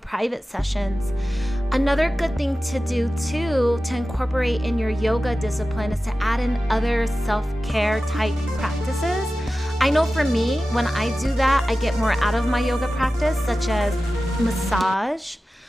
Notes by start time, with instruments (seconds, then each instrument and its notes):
0.59 analog synth bass G1, analog synth pad F3 G3 A#3 D4 G4
2.36 analog synth bass D#2, analog synth pad D#3
4.14 analog synth bass C2, analog synth pad C3 D#4
5.92 analog synth bass G1, analog synth pad D3 A#3 F4 G4
7.69 analog synth bass D2, analog synth pad F#3 A3 F#4 A4, supersaw synth D5
7.81 supersaw synth D4
7.92 supersaw synth D4
8.03 supersaw synth D5
8.14 supersaw synth D4
8.25 supersaw synth D4
8.36 supersaw synth D4
8.47 supersaw synth C5
8.59 supersaw synth D4
8.69 supersaw synth D4
8.81 supersaw synth A4
9.47 analog synth bass D2, supersaw synth F#5
9.58 supersaw synth A4
9.69 supersaw synth A4
9.81 supersaw synth F#5
9.92 supersaw synth A4
10.03 supersaw synth A4
10.14 supersaw synth A4
10.25 supersaw synth D5
10.36 supersaw synth A4
10.47 supersaw synth A4
10.58 supersaw synth D5
11.25 analog synth bass A#1, analog synth pad F3 A#3 C4 F4, supersaw synth F5, riser
11.36 supersaw synth A#4
11.47 supersaw synth A#4
11.59 supersaw synth F5
11.70 supersaw synth A#4
11.81 supersaw synth A#4
11.92 supersaw synth A#4
12.03 supersaw synth D5
12.14 supersaw synth A#4
12.25 supersaw synth A#4
12.36 supersaw synth D5
13.03 analog synth bass A#1, supersaw synth D5
13.14 supersaw synth F4
13.25 supersaw synth F4
13.36 supersaw synth D5
13.48 supersaw synth F4
13.59 supersaw synth F4
13.70 supersaw synth F4
13.81 supersaw synth C5
13.92 supersaw synth F4
14.03 supersaw synth F4
14.14 supersaw synth A#4
14.81 analog synth pad A#2 F3 G3 D4 F4, synth arpeggio sound G4, supersaw synth G4 A#4, grand piano A#4, snare, closed hi-hat